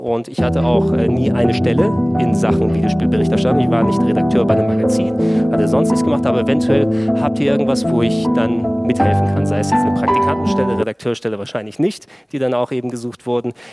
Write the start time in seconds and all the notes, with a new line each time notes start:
Already playing: E3 A3 B3 C5
0.38 E2 F#5
0.56 E3
0.73 G3 G4
0.91 B3
1.08 B2 E3
1.26 G3
1.44 B2 F#5
1.61 E3
1.78 G3 B5
1.97 B3
2.15 E3 F#5
2.32 G3
2.49 E2 G4
2.67 E3
2.83 G3 F#5
3.01 B3
3.17 E3 G4
3.34 G3
3.51 B2 F#5
3.68 E3
3.82 G3 B5
3.99 B3
4.16 E3 F#5
4.33 G3
4.49 A2 E5
4.67 A3
4.83 B3 C5
5.19 E3 A3
5.35 B3
5.54 E3 E5
5.72 A3
5.90 B3 B5
6.29 A3 E5
6.49 B3
6.68 A2 C5
6.88 A3
7.08 B3 E5
7.47 A3 C5
7.66 B3
7.84 E3 E5
8.04 A3
8.25 B3 B5
8.64 A3 E5
8.84 B3
9.00 G1 G2 G5
9.37 D3
9.72 B3 A5
10.08 G4 B5
10.46 G3
10.80 G4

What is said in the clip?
Und ich hatte auch äh, nie eine Stelle in Sachen Videospielberichterstattung. Ich war nicht Redakteur bei einem Magazin, hatte sonst nichts gemacht, aber eventuell habt ihr irgendwas, wo ich dann mithelfen kann. Sei es jetzt eine Praktikantenstelle, Redakteurstelle wahrscheinlich nicht, die dann auch eben gesucht wurden.